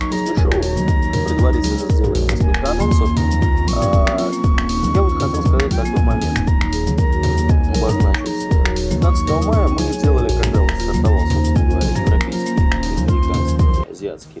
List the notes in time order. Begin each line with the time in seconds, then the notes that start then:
Already playing: F#3 D#4 C#5 C#6
0.00 D#4, finger snap, cabasa
0.11 G#4 A#5, open hi-hat, muted conga, high conga
0.26 cabasa
0.37 D#1 A#4 G#5, kick, cabasa
0.51 F#4, finger snap, muted conga, cabasa
0.63 A#5, open hi-hat
0.76 D#2 A#3, high conga, low conga, cabasa
0.88 D#5, kick, cabasa
1.02 cabasa
1.13 A#4, mid tom, open hi-hat, low conga
1.27 D#4, muted conga, cabasa
1.38 kick, low conga, cabasa
1.53 D#4, cabasa
1.64 C#2 G#4, open hi-hat, muted conga, high conga
1.78 cabasa
1.89 A#4, kick, cabasa
2.04 F#4, mid tom, cabasa
2.15 A#1, open hi-hat, muted conga
2.29 A#3, finger snap, mid tom, cabasa
2.40 D#1 A#3 C4 C#4 A#4 G#5, kick, cabasa
2.54 finger snap, muted conga, cabasa
2.65 F4, open hi-hat
2.80 D#2 A#3 C6, high conga, low conga, cabasa
2.91 kick, muted conga, cabasa
3.05 A#3, cabasa
3.17 D#4 A#5, mid tom, open hi-hat, low conga
3.31 muted conga, high conga, cabasa
3.41 F4, kick, low conga, cabasa
3.57 C#4, cabasa
3.67 A#1 C#6, open hi-hat, muted conga, high conga, low conga
3.82 F3, mid tom, cabasa
3.92 D#1 A#4, kick, high conga, cabasa
4.07 finger snap, cabasa
4.18 F4 C#6, open hi-hat, muted conga, high conga
4.33 A#3, cabasa
4.44 D#1, kick, cabasa
4.58 A#3, finger snap, muted conga, cabasa
4.69 D#4, open hi-hat
4.83 D#2, high conga, low conga, cabasa
4.95 F4, kick, muted conga, cabasa
5.09 C#4, cabasa
5.20 mid tom, open hi-hat, low conga
5.34 F3, muted conga, cabasa
5.45 A#4, kick, high conga, low conga, cabasa
5.60 finger snap, cabasa
5.71 C#2 F4 G#5, kick, open hi-hat, muted conga, high conga
5.85 A#3, cabasa
5.96 A#1, kick, cabasa
6.10 A#3, mid tom, high conga, cabasa
6.21 D#2 D#4, open hi-hat, muted conga
6.36 D#1, finger snap, mid tom, cabasa
6.47 D#1 F#3 D#4 C#5 A#5, kick, cabasa
6.61 D#4, finger snap, muted conga, cabasa
6.73 G#4, open hi-hat
6.87 D#2, high conga, low conga, cabasa
6.98 A#4 A#5, kick, muted conga, cabasa
7.12 F#4, cabasa
7.23 mid tom, open hi-hat, low conga
7.38 A#3, muted conga, high conga, cabasa
7.49 D#5 G#5, kick, low conga, cabasa
7.64 cabasa
7.74 A#1 A#4, open hi-hat, muted conga, high conga, low conga
7.89 D#4 A#5, mid tom, cabasa
8.00 F#1, kick, high conga, cabasa
8.14 D#4, finger snap, cabasa
8.20 C#6
8.25 G#4 A#5, open hi-hat, muted conga, high conga
8.40 cabasa
8.51 D#1 A#4, kick, cabasa
8.65 F#4, finger snap, muted conga, cabasa
8.76 open hi-hat
8.91 D#2 A#3, high conga, low conga, cabasa
9.02 D#5 C#6, kick, muted conga, cabasa
9.16 cabasa
9.27 A#4, mid tom, open hi-hat, low conga
9.42 D#4, muted conga, cabasa
9.53 C#6, kick, low conga, cabasa
9.67 D#4, cabasa
9.78 C#2 G#4 G#5, open hi-hat, muted conga, high conga
9.92 cabasa
10.04 A#4, kick, cabasa
10.18 F#4, mid tom, cabasa
10.29 A#1, open hi-hat, muted conga
10.43 A#3, finger snap, mid tom, cabasa
10.54 D#1 A#3 C#4 A#4 C5 A#5, kick, cabasa
10.68 finger snap, muted conga, cabasa
10.80 F4, open hi-hat
10.94 D#2 A#3, high conga, low conga, cabasa
11.05 A#5, kick, muted conga, cabasa
11.19 A#3, cabasa
11.30 D#4, mid tom, open hi-hat, low conga
11.44 muted conga, high conga, cabasa
11.56 F4 G#5, kick, low conga, cabasa
11.70 C#4, cabasa
11.81 A#1, open hi-hat, muted conga, high conga, low conga
11.95 F3 A#5, mid tom, cabasa
12.07 D#1 A#4, kick, high conga, cabasa
12.21 finger snap, cabasa
12.32 F4 A#5, open hi-hat, muted conga, high conga
12.46 A#3, cabasa
12.58 D#1, kick, cabasa
12.72 A#3, finger snap, muted conga, cabasa
12.83 D#4, open hi-hat
12.97 D#2, high conga, low conga, cabasa
13.08 F4 C6, kick, muted conga, cabasa
13.23 C#4, cabasa
13.34 mid tom, open hi-hat, low conga
13.48 F3, muted conga, cabasa
13.59 A#4 C6, kick, high conga, low conga, cabasa
13.74 cabasa